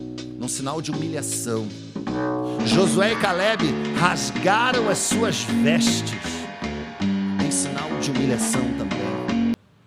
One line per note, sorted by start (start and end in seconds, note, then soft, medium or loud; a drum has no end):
0.00 0.89 B1 medium
0.18 closed hi-hat soft
0.43 open hi-hat soft
0.56 open hi-hat soft
0.93 1.90 A1 medium
0.93 open hi-hat soft
1.32 closed hi-hat soft
1.56 open hi-hat soft
1.70 open hi-hat soft
1.95 2.06 A1 medium
2.07 3.17 B1 medium
2.07 open hi-hat soft
2.59 snare soft
2.71 snare medium
2.84 snare soft
3.08 kick medium
3.08 crash medium
3.21 3.58 E2 medium
3.59 3.96 D2 medium
3.59 hi-hat pedal medium
3.59 ride medium
3.85 ride soft
3.96 4.34 C#2 medium
3.96 ride medium
4.35 4.71 B1 medium
4.35 ride medium
4.72 4.96 A1 medium
4.72 hi-hat pedal medium
4.72 ride medium
4.98 muted upright bass stroke soft
5.11 5.34 G1 medium
5.11 hi-hat pedal medium
5.11 ride medium
5.35 muted upright bass stroke soft
5.48 5.86 F#1 medium
5.48 ride medium
5.87 6.10 A1 medium
5.87 hi-hat pedal soft
5.87 ride medium
6.12 muted upright bass stroke soft
6.12 ride soft
6.24 6.48 E2 medium
6.24 ride medium
6.49 muted upright bass stroke soft
6.62 6.86 D2 medium
6.62 ride medium
6.87 muted upright bass stroke soft
7.00 7.37 G2 medium
7.00 ride medium
7.39 7.76 F#2 medium
7.39 hi-hat pedal soft
7.39 ride medium
7.65 ride soft
7.76 7.90 E2 medium
7.76 ride medium
7.90 8.02 D2 medium
8.03 8.14 B1 medium
8.15 8.39 D2 medium
8.15 hi-hat pedal soft
8.15 ride medium
8.28 snare soft
8.40 muted upright bass stroke soft
8.40 snare soft
8.53 8.90 C#2 medium
8.53 ride medium
8.91 9.28 B1 medium
8.91 ride medium
9.28 9.54 F#1 medium
9.28 ride medium